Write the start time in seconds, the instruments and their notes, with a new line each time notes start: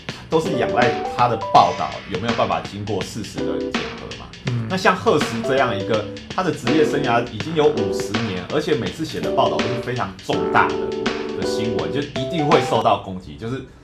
0.09 upright bass B1, kick, closed hi-hat
0.32 closed hi-hat
0.43 tine electric piano A3 D4 F#4 G4, kick, closed hi-hat
0.47 tine electric piano C5
0.54 tine electric piano D5
0.69 closed hi-hat
0.82 upright bass C#2, tine electric piano A4 F#5, snare, closed hi-hat
1.05 tine electric piano B4 G5, closed hi-hat
1.19 kick, closed hi-hat
1.41 tine electric piano D5 B5, closed hi-hat
1.55 upright bass C2, kick, closed hi-hat, crash
1.78 closed hi-hat
1.92 closed hi-hat
2.15 kick, closed hi-hat
2.28 upright bass G1, snare, closed hi-hat
2.52 closed hi-hat
2.65 kick, closed hi-hat
2.87 closed hi-hat
3.01 upright bass B1, kick, closed hi-hat
3.24 closed hi-hat
3.37 tine electric piano C4 D4 E4 G4 B4, kick, closed hi-hat
3.61 closed hi-hat
3.74 upright bass A#1, snare, closed hi-hat
3.98 closed hi-hat
4.11 closed hi-hat
4.33 closed hi-hat
4.47 upright bass A1, kick, closed hi-hat
4.70 closed hi-hat
4.84 closed hi-hat
5.07 closed hi-hat
5.21 upright bass B1, snare, closed hi-hat
5.44 tine electric piano G4 E5, closed hi-hat
5.57 tine electric piano F#4 D5, kick, closed hi-hat
5.80 tine electric piano D4 B4, closed hi-hat
5.94 upright bass D2, kick, closed hi-hat
6.17 closed hi-hat
6.30 kick, closed hi-hat
6.53 closed hi-hat
6.65 upright bass G#1, tine electric piano A3 C4 E4 F#4, snare, closed hi-hat
6.69 tine electric piano B4
6.90 closed hi-hat
7.04 closed hi-hat
7.27 closed hi-hat
7.40 upright bass G1, kick, closed hi-hat
7.64 closed hi-hat
7.75 tine electric piano A3 D4 F#4 G4 B4, closed hi-hat
8.00 kick, closed hi-hat
8.14 upright bass D2, snare, closed hi-hat
8.37 closed hi-hat
8.50 kick, closed hi-hat
8.72 closed hi-hat
8.86 upright bass B1, kick, closed hi-hat
9.09 closed hi-hat
9.21 tine electric piano A3 D4 F#4 G4, kick, closed hi-hat
9.25 tine electric piano D5
9.46 closed hi-hat
9.59 upright bass G1, snare, closed hi-hat
9.83 closed hi-hat
9.96 closed hi-hat
10.19 closed hi-hat
10.31 upright bass G1, tine electric piano A3 D4 F#4 G4 A4, kick, closed hi-hat
10.56 closed hi-hat
10.69 closed hi-hat
10.92 closed hi-hat
11.06 upright bass D2, snare, closed hi-hat
11.29 closed hi-hat
11.41 tine electric piano A3 D4 F#4 G4 B4, kick, closed hi-hat
11.64 closed hi-hat
11.79 upright bass B1, kick, closed hi-hat
12.02 closed hi-hat
12.16 tine electric piano G4 E5, kick, closed hi-hat
12.38 tine electric piano A4 F#5, closed hi-hat
12.52 upright bass G#1, tine electric piano B4 G5, snare, closed hi-hat
12.75 tine electric piano A4 F#5, kick, closed hi-hat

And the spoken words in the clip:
都是仰赖他的报道有没有办法经过事实的检核嘛。嗯那像赫什这样一个，他的职业生涯已经有五十年，而且每次写的报道都是非常重大的的新闻，就一定会受到攻击，就是